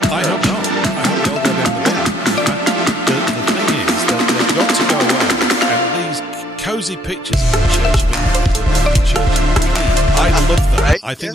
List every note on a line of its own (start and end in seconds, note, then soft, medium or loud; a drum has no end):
0.00 0.81 G2 medium
0.00 7.29 F3 medium
0.00 0.12 G3 medium
0.00 0.81 G3 medium
0.00 0.81 A#3 medium
0.00 0.12 D4 medium
0.00 0.82 D4 medium
0.00 0.82 F4 medium
0.00 0.81 G4 medium
0.00 0.12 A4 medium
0.00 0.83 A4 medium
0.00 0.12 A#4 medium
0.00 0.83 A#4 medium
0.00 0.77 E5 medium
0.00 0.12 F5 medium
0.00 kick loud
0.00 snare medium
0.00 closed hi-hat medium
0.00 riser medium
0.14 0.32 G3 medium
0.14 0.32 D4 medium
0.14 0.32 A4 medium
0.14 0.32 A#4 medium
0.14 0.32 E5 medium
0.24 closed hi-hat medium
0.44 0.52 D4 medium
0.44 0.52 A4 medium
0.44 0.52 A#4 medium
0.44 kick medium
0.44 snare medium
0.44 closed hi-hat medium
0.55 0.82 G3 loud
0.55 0.82 D4 medium
0.55 0.82 A4 medium
0.55 0.82 A#4 medium
0.55 0.82 A5 loud
0.64 closed hi-hat medium
0.82 4.06 F2 medium
0.82 1.42 F3 medium
0.82 1.43 C4 medium
0.82 4.06 E4 medium
0.82 1.43 E4 medium
0.82 1.44 G4 medium
0.82 7.29 A4 medium
0.82 1.44 A4 loud
0.82 0.97 E5 loud
0.82 kick medium
0.82 snare medium
0.82 closed hi-hat medium
1.05 snare medium
1.05 closed hi-hat medium
1.16 1.43 F3 medium
1.16 1.43 F4 medium
1.16 1.43 G4 medium
1.16 1.43 A4 medium
1.16 1.43 E5 loud
1.25 kick loud
1.25 snare medium
1.25 closed hi-hat medium
1.36 1.53 E5 medium
1.43 2.43 F3 medium
1.43 1.74 F3 medium
1.43 2.44 C4 medium
1.43 2.44 E4 medium
1.43 1.74 F4 medium
1.43 1.74 G4 medium
1.43 2.45 G4 medium
1.43 1.74 A4 medium
1.43 1.74 E5 medium
1.43 snare medium
1.43 closed hi-hat medium
1.47 2.45 A4 medium
1.66 1.89 F5 loud
1.66 kick medium
1.66 snare medium
1.66 closed hi-hat medium
1.77 1.94 F3 medium
1.77 1.94 F4 medium
1.77 1.94 G4 medium
1.77 1.94 A4 medium
1.77 1.94 D5 medium
1.86 snare medium
1.86 closed hi-hat medium
1.97 2.15 F3 medium
1.97 2.15 F4 medium
1.97 2.15 G4 medium
1.97 2.15 A4 medium
1.97 2.14 E5 medium
2.06 kick medium
2.06 snare medium
2.06 closed hi-hat medium
2.17 2.44 F3 medium
2.17 2.44 F4 medium
2.17 2.44 G4 medium
2.17 2.44 A4 medium
2.17 2.44 E5 medium
2.26 snare medium
2.26 open hi-hat medium
2.38 2.54 D5 loud
2.45 3.04 F3 medium
2.45 2.75 F3 loud
2.45 3.05 C4 medium
2.45 3.05 E4 medium
2.45 2.75 F4 medium
2.45 2.75 G4 medium
2.45 3.06 G4 medium
2.45 2.75 A4 medium
2.45 3.06 A4 medium
2.45 2.75 E5 loud
2.45 kick medium
2.45 snare medium
2.45 closed hi-hat medium
2.67 2.84 F5 medium
2.67 snare medium
2.67 closed hi-hat medium
2.78 3.05 F3 medium
2.78 3.05 F4 medium
2.78 3.05 G4 medium
2.78 3.05 A4 medium
2.78 3.05 E5 loud
2.87 kick loud
2.87 snare medium
2.87 closed hi-hat medium
3.06 4.06 F3 medium
3.06 3.36 F3 medium
3.06 4.06 C4 medium
3.06 4.07 E4 medium
3.06 3.36 F4 medium
3.06 3.36 G4 medium
3.06 4.07 G4 medium
3.06 3.36 A4 medium
3.06 4.08 A4 medium
3.06 3.36 E5 medium
3.06 snare medium
3.06 closed hi-hat medium
3.28 4.02 E5 loud
3.28 kick loud
3.28 snare medium
3.28 closed hi-hat medium
3.39 3.56 F3 medium
3.39 3.56 F4 medium
3.39 3.57 G4 medium
3.39 3.56 A4 medium
3.39 3.56 D5 medium
3.48 snare medium
3.48 closed hi-hat medium
3.59 3.77 F3 medium
3.59 3.77 F4 medium
3.59 3.77 G4 medium
3.59 3.77 A4 medium
3.59 3.77 E5 loud
3.68 kick medium
3.68 snare medium
3.68 closed hi-hat medium
3.79 4.07 F3 medium
3.79 4.07 F4 medium
3.79 4.07 G4 medium
3.79 4.07 A4 medium
3.79 4.07 E5 medium
3.89 snare medium
3.89 open hi-hat loud
4.07 4.66 A#2 medium
4.07 7.30 A#2 medium
4.07 4.67 A#3 medium
4.07 4.38 A#3 medium
4.07 7.30 D4 medium
4.07 4.67 D4 medium
4.07 4.38 A4 medium
4.07 4.68 A4 medium
4.07 4.38 C5 medium
4.07 4.38 D5 loud
4.07 4.21 F5 loud
4.07 kick loud
4.07 snare medium
4.07 closed hi-hat medium
4.11 4.68 C5 loud
4.20 snare medium
4.29 snare medium
4.29 closed hi-hat medium
4.40 4.67 A#3 medium
4.40 4.67 F4 medium
4.40 4.67 A4 medium
4.40 4.67 C5 medium
4.40 4.67 D5 loud
4.40 snare medium
4.49 kick loud
4.49 snare medium
4.49 closed hi-hat medium
4.60 4.77 F5 medium
4.60 snare medium
4.68 5.68 A#2 medium
4.68 5.68 A#3 medium
4.68 4.98 A#3 medium
4.68 5.69 D4 medium
4.68 4.98 F4 medium
4.68 4.98 A4 medium
4.68 5.69 A4 medium
4.68 4.98 C5 medium
4.68 4.98 D5 medium
4.68 snare loud
4.68 closed hi-hat medium
4.72 5.70 C5 medium
4.81 snare medium
4.90 5.13 G5 loud
4.90 kick medium
4.90 snare loud
4.90 closed hi-hat medium
5.01 5.19 A#3 medium
5.01 5.19 F4 medium
5.01 5.19 A4 medium
5.01 5.19 C5 medium
5.01 5.19 D5 medium
5.01 snare medium
5.10 snare loud
5.10 closed hi-hat medium
5.21 5.39 A#3 medium
5.21 5.39 F4 medium
5.21 5.39 A4 medium
5.21 5.39 C5 medium
5.21 5.39 D5 loud
5.21 snare medium
5.30 kick medium
5.30 snare loud
5.30 closed hi-hat medium
5.42 5.69 A#3 medium
5.42 5.69 F4 medium
5.42 5.69 A4 medium
5.42 5.69 C5 medium
5.42 5.69 D5 medium
5.42 snare medium
5.51 snare loud
5.51 open hi-hat medium
5.62 5.71 F5 medium
5.62 snare medium
7.33 7.62 D1 loud
7.33 10.54 D3 medium
7.33 7.62 D3 loud
7.33 10.54 C4 medium
7.33 7.62 D4 medium
7.33 10.54 E4 medium
7.33 10.93 F4 medium
7.33 7.62 F4 medium
7.33 7.62 C5 medium
7.33 7.38 C5 loud
7.33 7.62 E5 loud
7.33 7.45 E5 loud
7.33 kick loud
7.33 closed hi-hat medium
7.33 crash loud
7.33 sub drop medium
7.54 7.58 A4 loud
7.54 cross-stick medium
7.54 closed hi-hat medium
7.65 7.92 D1 loud
7.65 7.92 D3 medium
7.65 7.92 D4 medium
7.65 7.92 F4 medium
7.65 7.92 C5 medium
7.65 7.92 E5 loud
7.74 7.78 F4 medium
7.74 closed hi-hat medium
7.85 8.01 E5 loud
7.94 8.23 D1 loud
7.94 8.23 D3 medium
7.94 8.23 D4 medium
7.94 8.02 E4 loud
7.94 8.23 F4 medium
7.94 8.23 C5 medium
7.94 kick loud
7.94 cross-stick medium
7.94 closed hi-hat medium
8.00 closed hi-hat medium
8.14 8.19 D4 loud
8.14 8.37 F5 loud
8.14 clap loud
8.14 closed hi-hat medium
8.25 8.43 D1 medium
8.25 8.43 D3 medium
8.25 8.43 D4 medium
8.25 8.43 F4 medium
8.25 8.43 C5 medium
8.25 8.43 D5 medium
8.35 8.42 C5 loud
8.35 closed hi-hat medium
8.46 8.64 D1 loud
8.46 8.63 D3 medium
8.46 8.63 D4 medium
8.46 8.63 F4 medium
8.46 8.63 C5 medium
8.46 8.63 E5 loud
8.46 kick medium
8.55 8.59 A4 medium
8.55 closed hi-hat medium
8.66 8.94 D1 loud
8.66 8.93 D3 medium
8.66 8.93 D4 medium
8.66 8.93 F4 medium
8.66 8.93 C5 medium
8.66 8.93 E5 medium
8.75 8.86 F4 medium
8.75 open hi-hat medium
8.86 9.03 D5 loud
8.95 9.25 D1 loud
8.95 9.24 D3 loud
8.95 9.24 D4 medium
8.95 9.24 F4 medium
8.95 9.24 C5 medium
8.95 9.00 C5 loud
8.95 9.24 E5 loud
8.95 kick loud
8.95 closed hi-hat medium
9.16 9.20 A4 loud
9.16 9.33 F5 medium
9.16 cross-stick medium
9.16 closed hi-hat medium
9.27 9.54 D1 loud
9.27 9.54 D3 medium
9.27 9.54 D4 medium
9.27 9.54 F4 medium
9.27 9.54 C5 medium
9.27 9.54 E5 loud
9.36 9.40 F4 medium
9.36 closed hi-hat medium
9.56 9.85 D1 loud
9.56 9.85 D3 medium
9.56 9.85 D4 medium
9.56 9.64 E4 loud
9.56 9.85 F4 medium
9.56 9.85 C5 medium
9.56 9.85 E5 medium
9.56 cross-stick medium
9.56 closed hi-hat medium
9.62 closed hi-hat medium
9.76 9.81 D4 loud
9.76 10.50 E5 loud
9.76 clap loud
9.76 closed hi-hat medium
9.88 10.06 D1 loud
9.88 10.05 D3 medium
9.88 10.05 D4 medium
9.88 10.05 F4 medium
9.88 10.05 C5 medium
9.88 10.05 D5 medium
9.97 10.04 C5 loud
9.97 closed hi-hat medium
10.08 10.26 D1 loud
10.08 10.25 D3 medium
10.08 10.25 D4 medium
10.08 10.25 F4 medium
10.08 10.25 C5 medium
10.08 10.25 E5 medium
10.17 10.21 A4 medium
10.17 closed hi-hat medium
10.28 10.56 D1 loud
10.28 10.55 D3 medium
10.28 10.55 D4 medium
10.28 10.55 F4 medium
10.28 10.55 C5 medium
10.28 10.55 E5 medium
10.37 10.48 F4 medium
10.37 open hi-hat medium
10.57 10.87 G1 loud
10.57 10.86 G3 loud
10.57 10.86 A4 medium
10.57 10.86 A#4 medium
10.57 10.62 D5 loud
10.57 10.70 F5 loud
10.57 kick loud
10.57 closed hi-hat medium
10.78 10.82 A#4 loud
10.78 cross-stick medium
10.78 closed hi-hat medium
10.89 10.93 G1 loud
10.89 10.93 G3 medium
10.89 10.93 D4 medium
10.89 10.93 A4 medium
10.89 10.93 A#4 medium
10.89 10.93 F5 loud